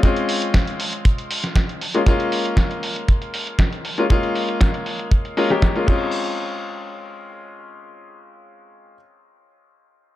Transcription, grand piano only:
\new Staff \with { instrumentName = "Grand piano" } { \time 4/4 \key des \major \tempo 4 = 118 <aes c' des' f'>2.~ <aes c' des' f'>8 r16 <aes bes des' f'>16 | <aes bes des' f'>2.~ <aes bes des' f'>8. <aes bes des' f'>16 | <aes bes des' f'>2~ <aes bes des' f'>8 <aes bes des' f'>16 <aes bes des' g'>8 <aes bes des' f'>16 <aes c' des' f'>8~ | <aes c' des' f'>1~ |
<aes c' des' f'>1 | }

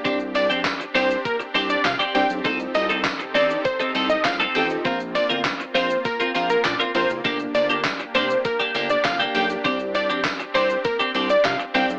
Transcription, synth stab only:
\new Staff \with { instrumentName = "Synth stab" } { \time 4/4 \key c \dorian \tempo 4 = 100 <c' d' g' c'' d''>4. r2 <c' d' g' c'' d''>8 | <c' ees' f' a' c''>4. r2 <c' ees' f' a' c''>8 | <bes c' f' bes' c''>4. r2 <bes c' f' bes' c''>8 | <bes d' g' bes' d''>4. r2 <bes d' g' bes' d''>8 |
<c' d' g' c'' d''>4. r2 <c' d' g' c'' f''>8 | }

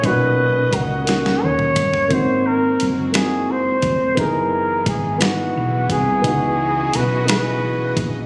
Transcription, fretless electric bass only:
\new Staff \with { instrumentName = "Fretless electric bass" } { \clef bass \time 6/8 \key cis \dorian \tempo 4. = 58 b,,4 cis,4 dis,8 g,,8 | gis,,4 fis,,4. eis,,8 | fis,,4 gis,,4 b,,8 bis,,8 | cis,4 b,,4. ais,,8 | }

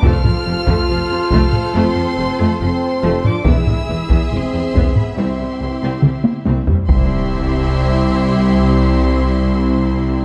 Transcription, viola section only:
\new Staff \with { instrumentName = "Viola section" } { \time 4/4 \key c \major \tempo 4 = 70 << { f'1 | gis'2 e'4.~ e'16 r16 | e'1 | } \\ { a16 f16 c16 a16 f16 c16 a16 r16 a16 f16 c16 a16 f16 r16 a16 f16 | b16 gis16 e16 b16 gis16 e16 b16 r16 c'16 g16 e16 c'16 g16 r16 c'16 g16 | c'1 | } >> }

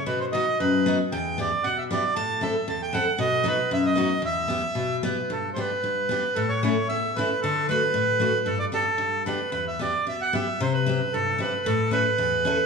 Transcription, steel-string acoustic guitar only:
\new Staff \with { instrumentName = "Steel-string acoustic guitar" } { \time 2/4 \key e \minor \tempo 4 = 114 << { r8 <b dis' fis'>8 r8 <b dis' fis'>8 | r8 <b e' g'>8 r8 <b e' g'>8 | r8 <c' e' a'>8 r8 <c' e' a'>8 | r8 <b dis' fis'>8 r8 <b dis' fis'>8 |
r8 <b e' g'>8 r8 <b e' g'>8 | \key g \major r8 <b d' g'>8 r8 <b d' g'>8 | r8 <a cis' e'>8 r8 <a cis' e'>8 | r8 <a d' fis'>8 r8 <a d' fis'>8 |
r8 <b d' g'>8 r8 <b d' g'>8 | r8 <b e' g'>8 r8 <b e' g'>8 | r8 <c' e' g'>8 r8 <c' e' g'>8 | r8 <cis' e' a'>8 r8 <cis' e' a'>8 | } \\ { b,4 fis,4 | e,4 b,4 | a,4 e,4 | b,4 fis,4 |
e,4 b,4 | g,4 g,4 | a,4 e,4 | d4 a,4 |
g,4 g,4 | e,4 b,4 | c4 g,4 | a,4 e,4 | } >> }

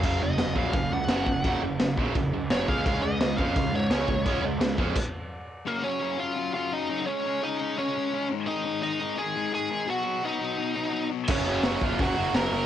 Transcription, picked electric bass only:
\new Staff \with { instrumentName = "Picked electric bass" } { \clef bass \time 4/4 \key des \major \tempo 4 = 171 ges,,8 ges,,8 ges,,8 bes,,8 ges,,8 des,8 ges,,8 ges,,8 | ges,,8 ges,,8 ges,,8 bes,,8 ges,,8 des,8 ges,,8 des,8 | des,8 des,8 des,8 f,8 des,8 aes,8 des,8 des,8 | des,8 des,8 des,8 f,8 r2 |
r1 | r1 | r1 | r1 |
ges,,8 ges,,8 ges,,8 ges,,8 ges,,8 ges,,8 ges,,8 ges,,8 | }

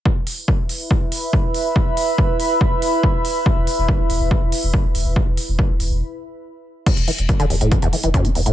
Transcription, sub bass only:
\new Staff \with { instrumentName = "Sub bass" } { \clef bass \time 4/4 \key c \lydian \tempo 4 = 141 r1 | r1 | r16 e,,16 r16 e,,16 r16 e,,16 e,,16 e,,16 r16 e,,16 r16 e,,16 r16 e,,16 e,,16 e,,16 | r16 e,,16 r16 e,,16 r16 e,,16 e,,16 e,,16 r2 |
r16 e,,16 r16 e,,16 r16 e,,16 e,,16 e,,16 r16 e,,16 r16 e,,16 r16 e,,16 e,,16 e,,16 | }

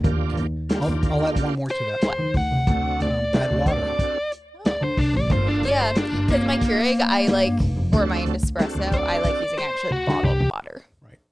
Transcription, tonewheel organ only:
\new Staff \with { instrumentName = "Tonewheel organ" } { \time 4/4 \key d \phrygian \tempo 4 = 91 <bes d' f' g'>8 r8 <bes d' f' g'>4. r4. | <c' d' fis' a'>8 r8 <c' d' fis' a'>4. r4. | <bes d' f' a'>8 r8 <bes d' f' g'>4. r4. | <c' d' fis' a'>8 r8 <c' d' fis' a'>4. r4. | }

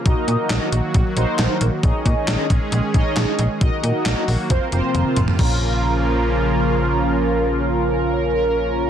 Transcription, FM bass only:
\new Staff \with { instrumentName = "FM bass" } { \clef bass \time 4/4 \key bes \minor \tempo 4 = 135 bes,,16 r16 bes,16 r16 bes,,16 r16 bes,,16 r16 bes,,16 r16 bes,,16 r16 bes,,16 r16 bes,,16 r16 | bes,,16 r16 bes,16 r16 bes,,16 r16 bes,,16 r16 bes,,16 r16 bes,,16 r16 bes,,16 r16 bes,,16 r16 | bes,,16 r16 bes,16 r16 bes,,16 r16 bes,,16 r16 f,,16 r16 f,,16 r16 f,,16 r16 f,,16 r16 | bes,,1~ |
bes,,1 | }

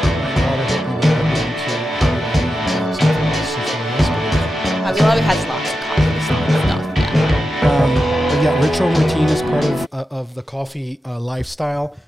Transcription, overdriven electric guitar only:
\new Staff \with { instrumentName = "Overdriven electric guitar" } { \time 6/8 \key d \lydian \tempo 4. = 61 <a d' e' fis'>8 <a d' e' fis'>8 r8 <a d' e' fis'>8 <a d' e' fis'>8 <a d' e' fis'>8 | <a d' e' fis'>8 <a d' e' fis'>8 r8 <a d' e' fis'>8 <a d' e' fis'>8 <a d' e' fis'>8 | <a d' e' fis'>8 <a d' e' fis'>8 r8 <a d' e' fis'>8 <a d' e' fis'>8 <a d' e' fis'>8 | <a d' e' fis'>8 <a d' e' fis'>8 r8 <a d' e' fis'>8 <a d' e' fis'>8 <a d' e' fis'>8 |
<e, b, e b e' gis'>2. | }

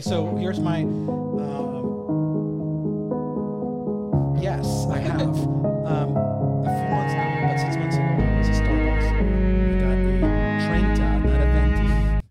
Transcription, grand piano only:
<<
  \new Staff \with { instrumentName = "Grand piano" } { \time 4/4 \key gis \minor \tempo 4 = 59 r1 | r4. dis''8 e''8 fis''16 gis''16 gis''16 fis''8. | r1 | }
  \new Staff \with { instrumentName = "Grand piano" } { \clef bass \time 4/4 \key gis \minor gis,16 gis16 dis16 gis16 b16 gis16 b16 gis16 dis16 gis16 dis16 gis16 b16 gis16 b16 gis16 | cis,16 cis16 gis,16 cis16 dis16 cis16 gis16 cis16 gis,16 cis16 gis,16 cis8 cis16 e16 cis16 | gis8 dis'8 gis4 dis'4 gis4 | }
>>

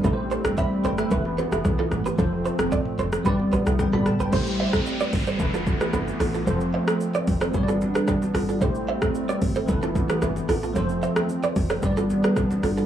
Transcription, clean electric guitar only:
\new Staff \with { instrumentName = "Clean electric guitar" } { \time 4/4 \key a \minor \tempo 4 = 112 <e' a'>16 r16 <a' c''>16 r16 <c'' e''>16 r16 <a' c''>16 r16 <e' b'>16 r16 <g' b'>16 <e' g'>16 r16 <f' a'>16 r16 <g' b'>16 | <f' a'>16 r16 <a' c''>16 r16 <a' d''>16 r16 <a' c''>16 r16 <g' b'>16 r16 <g' b'>16 <e' g'>16 r16 <f' a'>16 r16 <g' b'>16 | <a' c''>16 r16 <c'' e''>16 r8 <b' d''>16 r16 <a' c''>16 r16 <f' a'>16 r16 <g' b'>16 <e' b'>16 r16 <f' a'>16 <f' a'>16 | <a' c''>16 r16 <c'' e''>16 r8 <b' d''>16 r16 <a' c''>16 r16 <f' a'>16 r16 <g' b'>16 <g' b'>16 r16 <f' a'>16 <f' a'>16 |
<a' c''>16 r16 <c'' e''>16 r8 <b' d''>16 r16 <a' c''>16 r16 <f' a'>16 r16 <g' b'>16 <e' b'>16 r16 <f' a'>16 <f' a'>16 | <a' c''>16 r16 <c'' e''>16 r8 <b' d''>16 r16 <a' c''>16 r16 <f' a'>16 r16 <g' b'>16 <g' b'>16 r16 <f' a'>16 <f' a'>16 | }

